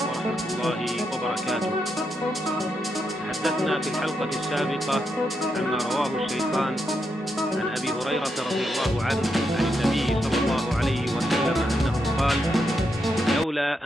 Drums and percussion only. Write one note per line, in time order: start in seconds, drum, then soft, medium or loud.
0.00 shaker medium
0.14 shaker soft
0.38 shaker medium
0.49 shaker soft
0.63 shaker soft
0.87 shaker medium
0.98 shaker soft
1.12 shaker soft
1.37 shaker medium
1.48 shaker soft
1.61 shaker soft
1.86 shaker medium
1.97 shaker soft
2.11 shaker soft
2.35 shaker medium
2.46 shaker soft
2.60 shaker soft
2.85 shaker medium
2.95 shaker soft
3.09 shaker soft
3.34 shaker medium
3.44 shaker soft
3.58 shaker soft
3.83 shaker medium
3.93 shaker soft
4.08 shaker soft
4.32 shaker medium
4.43 shaker soft
4.57 shaker soft
4.81 shaker medium
4.92 shaker soft
5.06 shaker soft
5.31 shaker medium
5.41 shaker soft
5.55 shaker soft
5.80 shaker medium
5.91 shaker soft
6.04 shaker soft
6.29 shaker medium
6.39 shaker soft
6.53 shaker soft
6.78 shaker medium
6.89 shaker medium
7.03 shaker soft
7.27 shaker medium
7.38 shaker medium
7.52 shaker soft
7.76 shaker medium
7.87 shaker medium
8.01 shaker soft
8.25 shaker medium
8.36 shaker medium
8.50 shaker soft
8.74 shaker medium
8.85 kick medium
8.85 closed hi-hat medium
8.85 shaker medium
8.99 shaker soft
9.10 closed hi-hat medium
9.24 snare medium
9.24 shaker medium
9.34 snare loud
9.34 clap loud
9.34 open hi-hat medium
9.34 shaker medium
9.48 shaker soft
9.59 snare medium
9.59 open hi-hat medium
9.73 snare soft
9.73 shaker medium
9.84 snare loud
9.84 open hi-hat medium
9.84 shaker medium
9.97 snare soft
9.97 shaker soft
10.08 kick medium
10.08 closed hi-hat medium
10.22 snare soft
10.22 shaker medium
10.32 snare loud
10.32 clap loud
10.32 closed hi-hat medium
10.32 shaker medium
10.47 snare soft
10.47 shaker soft
10.58 closed hi-hat medium
10.71 kick medium
10.71 shaker medium
10.82 kick loud
10.82 closed hi-hat medium
10.82 shaker medium
10.96 shaker soft
11.07 closed hi-hat medium
11.20 snare soft
11.20 shaker medium
11.31 snare loud
11.31 clap loud
11.31 closed hi-hat medium
11.31 shaker medium
11.45 shaker soft
11.55 closed hi-hat medium
11.70 snare soft
11.70 shaker medium
11.80 kick loud
11.80 closed hi-hat medium
11.80 shaker medium
11.94 shaker soft
12.05 closed hi-hat medium
12.19 kick medium
12.19 shaker medium
12.30 clap loud
12.30 closed hi-hat medium
12.30 shaker medium
12.43 shaker soft
12.54 snare loud
12.54 closed hi-hat medium
12.68 snare medium
12.68 shaker medium
12.78 kick loud
12.78 closed hi-hat medium
12.78 shaker medium
12.93 shaker soft
13.04 closed hi-hat medium
13.17 snare medium
13.17 shaker medium
13.27 snare loud
13.27 clap loud
13.27 open hi-hat medium
13.27 shaker medium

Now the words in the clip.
ورحمة الله وبركاته. تحدثنا في الحلقة السابقة عما رواه الشيخان عن أبي هريرة رضي الله عنه عن النبي صلى الله عليه وسلم أنه قال لولا